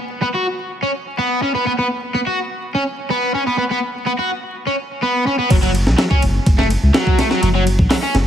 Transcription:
0.22 0.27 B3 medium
0.35 0.46 F#4 medium
0.83 0.91 C#4 medium
1.18 1.41 B3 medium
1.42 1.51 C#4 medium
1.55 1.65 B3 medium
1.66 1.71 B3 medium
1.79 1.86 B3 medium
2.15 2.19 B3 medium
2.27 2.38 F#4 medium
2.75 2.83 C#4 medium
3.10 3.33 B3 loud
3.35 3.43 C#4 medium
3.47 3.57 B3 medium
3.59 3.63 B3 medium
3.71 3.79 B3 medium
4.07 4.12 B3 medium
4.19 4.30 F#4 medium
4.67 4.75 C#4 medium
5.03 5.25 B3 medium
5.27 5.35 C#4 medium
5.39 5.49 B3 medium
5.50 5.88 F#1 loud
5.50 5.55 F#3 loud
5.50 kick loud
5.50 crash medium
5.50 ride medium
5.63 5.71 F#3 loud
5.63 ride soft
5.75 ride medium
5.87 5.95 B1 medium
5.87 snare soft
5.98 6.03 F#3 loud
5.98 snare loud
5.98 ride medium
6.11 6.22 C#4 medium
6.11 kick loud
6.22 6.39 F#1 medium
6.22 ride medium
6.46 6.76 F#1 loud
6.46 kick loud
6.46 ride medium
6.59 6.67 A3 medium
6.59 snare soft
6.70 ride medium
6.83 6.91 C#2 medium
6.94 7.17 F#3 loud
6.94 snare loud
6.94 ride medium
7.07 kick medium
7.19 7.27 A3 medium
7.19 snare medium
7.19 ride medium
7.31 7.41 F#3 medium
7.31 snare soft
7.42 7.80 F#1 loud
7.42 7.47 F#3 loud
7.42 ride medium
7.55 7.63 F#3 loud
7.67 ride medium
7.79 7.87 B1 medium
7.79 kick loud
7.90 7.95 F#3 loud
7.90 snare loud
7.90 open hi-hat medium
8.03 8.14 C#4 medium
8.14 8.26 F#1 medium
8.14 snare medium
8.14 ride medium

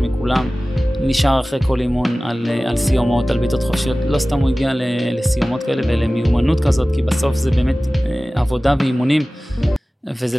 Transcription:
0.00 1.00 G1 medium
0.00 2.38 A#3 medium
0.00 2.40 D4 medium
0.00 2.41 F4 medium
0.00 0.29 A4 medium
0.00 2.43 A4 medium
0.00 2.45 C5 medium
0.30 0.36 D5 medium
0.35 2.03 C5 medium
0.35 finger snap medium
0.35 snare loud
0.35 closed hi-hat medium
0.76 kick medium
0.76 closed hi-hat medium
1.04 1.16 F1 medium
1.19 kick medium
1.19 closed hi-hat medium
1.45 closed hi-hat soft
1.61 kick medium
1.61 closed hi-hat medium
1.88 2.00 E1 medium
2.05 finger snap medium
2.05 snare loud
2.05 closed hi-hat medium
2.43 2.86 A#3 medium
2.43 2.87 D4 medium
2.43 2.88 F4 medium
2.43 closed hi-hat medium
2.48 2.89 A4 soft
2.48 2.89 D5 medium
2.72 2.85 G#1 medium
2.82 5.77 G3 medium
2.82 5.78 C4 medium
2.87 4.38 A1 loud
2.87 5.80 E4 medium
2.87 3.27 D5 loud
2.87 kick loud
2.87 closed hi-hat medium
2.93 5.82 G4 medium
2.93 5.84 C5 medium
3.29 4.16 C5 loud
3.29 closed hi-hat medium
3.73 finger snap medium
3.73 snare medium
3.73 closed hi-hat medium
4.14 4.57 A#4 loud
4.14 closed hi-hat medium
4.41 4.54 F1 medium
4.41 kick medium
4.56 4.93 C5 loud
4.56 closed hi-hat medium
4.95 4.99 B4 medium
4.95 6.23 C5 loud
4.99 closed hi-hat medium
5.26 5.38 G1 medium
5.26 kick medium
5.42 finger snap medium
5.42 snare loud
5.42 closed hi-hat medium
5.78 9.14 A3 medium
5.78 9.16 D4 medium
5.83 6.06 D2 loud
5.83 9.18 E4 medium
5.83 closed hi-hat medium
5.88 9.20 F4 medium
5.88 9.21 C5 medium
6.24 7.75 D2 medium
6.24 7.10 A4 loud
6.24 kick loud
6.24 closed hi-hat medium
6.66 kick medium
6.66 closed hi-hat medium
7.09 8.78 C5 medium
7.09 finger snap medium
7.09 snare medium
7.09 closed hi-hat medium
7.52 kick medium
7.52 closed hi-hat medium
7.80 7.92 C2 medium
7.95 kick medium
7.95 closed hi-hat medium
8.36 kick medium
8.36 closed hi-hat medium
8.65 8.77 A#1 medium
8.80 finger snap medium
8.80 snare loud
8.80 closed hi-hat medium
9.20 closed hi-hat medium
9.49 9.61 F#1 medium
9.57 9.76 A#3 medium
9.57 9.76 D4 medium
9.63 9.76 G1 loud
9.63 9.76 F4 medium
9.63 9.76 D5 loud
9.63 kick loud
9.63 closed hi-hat medium
9.68 9.76 G4 medium
9.68 9.76 C5 medium

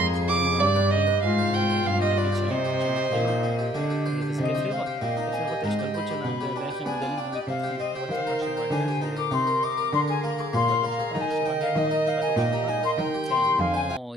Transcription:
0.00 0.56 F2 medium
0.00 0.62 F2 medium
0.00 0.62 G#4 medium
0.14 0.30 G#4 medium
0.28 0.45 F4 medium
0.28 0.61 D6 loud
0.44 0.60 G#4 medium
0.59 1.18 G2 medium
0.59 1.22 G2 medium
0.59 1.23 G4 medium
0.59 0.92 D5 loud
0.76 0.92 B4 medium
0.90 1.21 D#5 loud
1.07 1.23 B4 medium
1.22 1.84 G#2 medium
1.22 1.82 G#2 medium
1.22 2.48 F4 medium
1.22 1.56 F5 loud
1.38 1.55 C5 medium
1.53 1.70 C4 medium
1.53 1.88 G5 loud
1.70 1.86 C5 medium
1.86 2.45 G2 medium
1.86 2.51 G2 medium
1.86 2.01 F5 loud
2.02 2.18 G4 medium
2.02 2.19 D#5 medium
2.17 2.34 B3 medium
2.17 2.52 D5 medium
2.32 2.49 G4 soft
2.48 3.08 C3 medium
2.48 3.12 C3 medium
2.48 3.76 C5 medium
2.48 4.05 D#5 medium
2.65 2.82 G4 medium
2.81 2.98 C4 soft
2.96 3.13 G4 soft
3.12 3.72 A#2 medium
3.12 3.75 A#2 medium
3.12 3.29 C4 medium
3.27 3.45 D#4 soft
3.43 3.60 C4 medium
3.59 3.76 G4 soft
3.74 4.35 D3 medium
3.74 4.38 D3 medium
3.74 3.92 C4 medium
3.90 4.08 G4 soft
4.06 4.23 C5 medium
4.21 4.38 G4 soft
4.38 4.97 C3 soft
4.38 4.98 C3 medium
4.38 4.98 C5 medium
4.38 4.69 D#5 medium
4.55 4.71 G4 soft
4.71 4.87 C4 soft
4.71 5.04 F5 medium
4.86 5.02 G4 soft
5.01 5.59 A#2 soft
5.01 5.59 A#2 medium
5.01 5.18 C4 soft
5.01 6.22 D#5 medium
5.01 5.17 G5 medium
5.17 5.33 D#4 soft
5.17 5.34 A#5 medium
5.32 5.48 C4 soft
5.32 5.63 G#5 medium
5.48 5.64 G4 soft
5.63 6.20 G#2 medium
5.63 6.21 G#2 soft
5.63 5.79 C4 soft
5.63 5.70 A#5 medium
5.79 5.95 G4 soft
5.94 6.10 C5 soft
5.94 6.58 B5 medium
6.10 6.25 G4 soft
6.24 6.82 B2 medium
6.24 6.82 B2 soft
6.24 6.87 B4 medium
6.41 6.56 G4 soft
6.56 6.72 D4 soft
6.56 6.85 G5 medium
6.70 6.87 G4 soft
6.85 7.44 B3 medium
6.85 7.44 B3 soft
6.85 7.02 D4 soft
6.85 7.48 D5 medium
6.85 7.18 G#5 medium
7.02 7.18 F4 soft
7.17 7.34 D4 soft
7.17 7.32 G5 medium
7.33 7.48 G4 soft
7.33 7.39 D#5 medium
7.47 8.06 C3 medium
7.47 8.06 C3 soft
7.47 9.31 C5 medium
7.47 7.78 F5 medium
7.64 7.80 G4 soft
7.78 7.96 C4 soft
7.78 7.94 D#5 medium
7.95 8.10 G4 soft
7.95 8.01 G5 medium
8.09 8.67 D#3 medium
8.09 8.68 D#3 soft
8.09 8.42 F5 medium
8.27 8.42 A#4 soft
8.41 8.57 D#4 soft
8.41 8.73 G5 medium
8.57 8.72 A#4 soft
8.71 9.28 D3 medium
8.71 8.87 D#4 soft
8.71 9.02 G#5 medium
8.88 9.03 G4 soft
9.02 9.17 D#4 soft
9.02 9.08 A#5 medium
9.16 9.33 A#4 soft
9.16 9.34 D6 medium
9.31 9.89 C3 soft
9.31 9.89 C3 medium
9.31 9.48 D#4 soft
9.31 10.56 A#4 medium
9.31 9.65 C6 medium
9.47 9.63 A#4 soft
9.63 9.79 D#5 soft
9.63 9.93 D6 medium
9.78 9.93 A#4 soft
9.93 10.50 D3 medium
9.93 10.00 C6 medium
10.08 10.24 G#4 soft
10.08 10.23 G#5 medium
10.23 10.40 A#3 soft
10.23 10.41 A#5 medium
10.38 10.55 G#4 soft
10.38 10.53 D6 medium
10.53 11.11 A#2 medium
10.53 10.70 A#3 soft
10.53 11.15 F5 medium
10.53 10.86 C6 medium
10.68 10.85 F4 soft
10.84 11.00 A#3 soft
10.84 11.16 A#5 medium
10.99 11.15 G#4 soft
11.15 11.72 D#3 medium
11.15 12.99 D#5 medium
11.15 11.21 A#5 medium
11.20 11.47 G#5 medium
11.31 11.46 A#4 soft
11.45 11.61 D#4 soft
11.45 11.61 G5 medium
11.61 11.76 A#4 soft
11.61 11.78 F5 medium
11.76 12.33 D#3 medium
11.76 12.08 D#5 medium
11.91 12.07 A#4 medium
12.07 12.22 D#4 soft
12.07 12.23 F5 medium
12.22 12.38 A#4 soft
12.22 12.36 G#5 medium
12.36 12.94 A#2 medium
12.36 12.94 A#2 soft
12.36 12.53 D#4 soft
12.36 12.43 G5 medium
12.53 12.68 G4 soft
12.53 12.70 A#5 medium
12.68 12.84 D#4 soft
12.68 12.83 G#5 medium
12.83 12.98 A#4 soft
12.83 12.90 C6 medium
12.97 13.55 D#3 medium
12.97 13.62 G5 medium
12.97 13.05 A#5 medium
13.14 13.30 G4 soft
13.28 13.44 C4 soft
13.28 13.61 C6 medium
13.44 13.59 G4 soft
13.59 13.97 F2 soft
13.59 13.97 F2 medium
13.59 13.74 F5 medium
13.59 13.97 G#5 medium
13.74 13.90 C5 soft
13.74 13.81 G#5 medium
13.90 13.97 F4 soft
13.90 13.97 G5 medium

